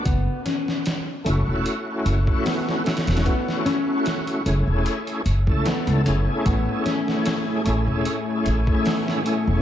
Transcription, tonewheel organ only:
X:1
M:4/4
L:1/16
Q:"Swing 16ths" 1/4=75
K:F#m
V:1 name="Tonewheel organ"
z6 [A,CEF]8 [A,CEF]2- | [A,CEF]6 [A,CEG]4 z [A,CEA]3 [A,CEG]2- | [A,CEG]6 [A,CEG]8 [A,CEG]2 |]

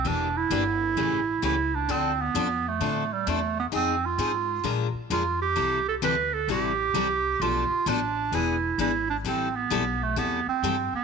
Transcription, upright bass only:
X:1
M:4/4
L:1/8
Q:"Swing" 1/4=130
K:Am
V:1 name="Upright bass" clef=bass
E,,,2 G,,,2 A,,,2 ^C,,2 | D,,2 F,,2 A,,2 E,,2 | F,,2 _A,,2 _B,, z F,,2 | C,,2 D,,2 A,,,2 C,,2 |
B,,, z A,,,2 E,,,2 ^G,,,2 | A,,,2 B,,,2 E,, z G,, z |]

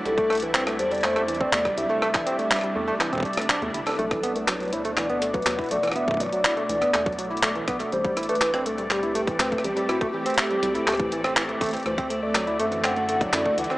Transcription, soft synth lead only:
X:1
M:4/4
L:1/16
Q:1/4=122
K:Ador
V:1 name="Soft synth lead"
A3 B3 c d c3 d3 e2- | e12 z4 | A3 B3 c2 d3 B3 d3/2 f/2 | e2 d12 z2 |
c3 B3 A2 G3 B3 G2 | F2 G12 z2 | c3 d3 e2 f3 d3 f2 |]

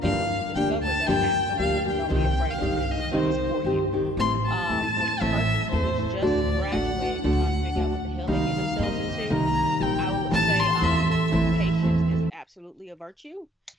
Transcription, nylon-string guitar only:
X:1
M:2/4
L:1/8
Q:"Swing" 1/4=117
K:Gm
V:1 name="Nylon-string guitar"
[G,,D,F,B,DG] z [F,B,DG] z | [G,,D,F,B,DG] z [F,B,DG] [F,B,DG] | [C,E,CEG] z [E,CEG] z | [C,E,CEG] z [E,CEG] [E,CEG] |
[A,,=E,A,C=EA] z [A,CEA] [A,CEA] | [A,,=E,A,C=EA] z [A,CEA] [A,CEA] | [D,A,D^FA] z [A,DFA] [A,DFA] | [D,A,D^FA] z [A,DFA] z |
[C,G,B,EB] z [G,B,EB] z | [C,G,B,EB] z [G,B,EB] z | [A,,=E,A,C=EA] z [A,CEA] z | [A,,=E,A,C=EA] z [A,CEA] [A,CEA] |]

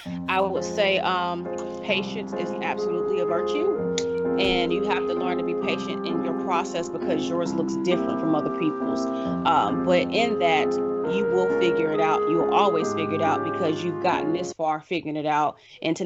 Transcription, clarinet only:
X:1
M:4/4
L:1/8
Q:1/4=66
K:Fm
V:1 name="Clarinet"
z6 A2 | B2 A2 G2 F2 | =E G4 z A2 | B2 A2 G2 F2 |]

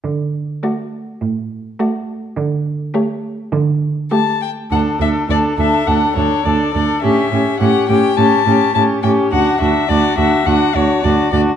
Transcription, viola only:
X:1
M:4/4
L:1/8
Q:1/4=104
K:D
V:1 name="Viola"
z2 A,2 z2 A,2 | z2 A,2 z2 A,2 | D D D D D D D D | C C C C C C C C |
D D D D D D D D |]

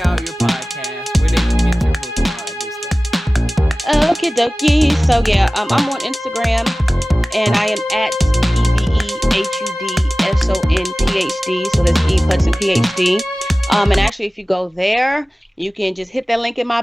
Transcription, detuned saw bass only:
X:1
M:4/4
L:1/16
Q:"Swing 16ths" 1/4=136
K:Bbm
V:1 name="Detuned saw bass" clef=bass
B,,, z2 B,, z6 A,,, B,,,4- B,,, | E,, z2 E,,, z8 z2 B,,, z | E,, z2 E,,, z6 z E,,3 E,,, E,,, | B,,, z2 B,, z8 z2 F,,, z |
B,,, z2 B,, z6 A,,, B,,,4- B,,, | E,, z2 E,,, z8 z2 B,,, z | E,, z2 E,,, z6 D,, E,,4 D,, | B,,, z2 B,, z8 z2 F,,, z |]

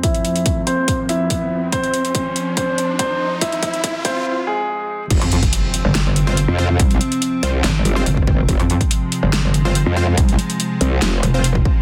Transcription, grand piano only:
X:1
M:4/4
L:1/8
Q:1/4=142
K:Fm
V:1 name="Grand piano"
[=E=e]3 [Cc] z [Ee]3 | [Cc]4 [Cc] z [Cc] z | [=E=e]3 [Cc] z [A,A]3 | z8 |
z8 | z8 | z8 |]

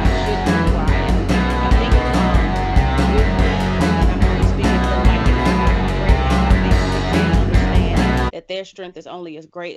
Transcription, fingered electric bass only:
X:1
M:4/4
L:1/8
Q:1/4=144
K:F#m
V:1 name="Fingered electric bass" clef=bass
F,,,2 E,, F,,, F,,, F,,, B,,,2 | A,,, B,,,2 F,,,2 ^B,,,2 F,,, | F,,,2 E,, F,,, F,,, F,,, B,,,2 | A,,, B,,,2 F,,,2 ^B,,,2 F,,, |
F,,,2 E,, F,,, F,,, F,,, B,,,2 |]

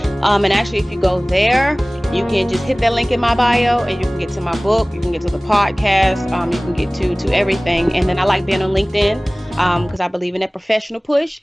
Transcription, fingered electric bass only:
X:1
M:4/4
L:1/8
Q:1/4=120
K:Db
V:1 name="Fingered electric bass" clef=bass
D,, D,, D,, E,, D,, D,, D,, D,, | G,,, G,,, G,,, A,,, G,,, G,,, G,,, G,,, | D,, D,, D,, E,, D,, D,, D,, D,, | _C,, C,, C,, D,, C,, C,, C,, C,, |
D,, D,, D,, E,, A,,, A,,, A,,, A,,, |]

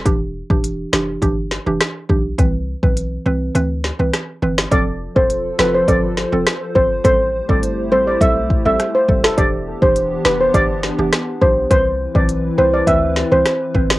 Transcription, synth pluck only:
X:1
M:4/4
L:1/16
Q:1/4=103
K:C
V:1 name="Synth pluck"
[E,DG] z2 [E,DG]3 [E,DG]2 [E,DG] z2 [E,DG] z2 [E,DG] z | [E,CB] z2 [E,CB]3 [E,CB]2 [E,CB] z2 [E,CB] z2 [E,CB] z | [F,CA] z2 [F,CA]3 [F,CA]2 [F,CA] z2 [F,CA] z2 [F,CA] z | [G,CA] z2 [G,CA]3 [G,CA]2 [G,CA] z2 [G,CA] z2 [G,CA] z |
[E,DG] z2 [E,DG]3 [E,DG]2 [E,DG] z2 [E,DG] z2 [E,DG] z | [E,CB] z2 [E,CB]3 [E,CB]2 [E,CB] z2 [E,CB] z2 [E,CB] z |]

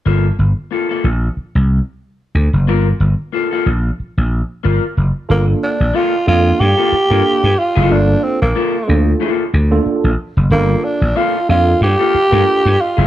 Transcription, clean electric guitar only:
X:1
M:4/4
L:1/16
Q:"Swing 16ths" 1/4=92
K:Gm
V:1 name="Clean electric guitar"
[B,FA] z3 [B,FA] [B,FA] z8 z2 | [B,FB] z3 [B,FA] [B,FA] z6 [B,FB] z3 | z4 [B,FA] z4 [B,FA] z [B,FB] z3 [B,FA] | z4 [B,FA] z3 [B,FA] z6 z |
z4 [B,FA] z4 [B,FA] z [B,FB] z3 [B,FA] |]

